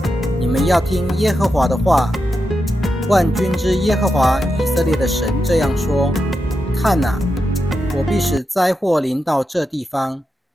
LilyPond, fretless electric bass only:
\new Staff \with { instrumentName = "Fretless electric bass" } { \clef bass \time 4/4 \key ais \phrygian \tempo 4 = 86 ais,,8. eis,,8. dis,4 ais,,8 gis,,8 dis,16 ais,,16 | gis,,8. dis,8. cis,2 gis,,8 | fis,,8. cis,8. b,,4 fis,,4. | }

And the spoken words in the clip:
你们要听耶和华的话。万军之耶和华以色列的神这样说：看哪，我必使灾祸临到这地方，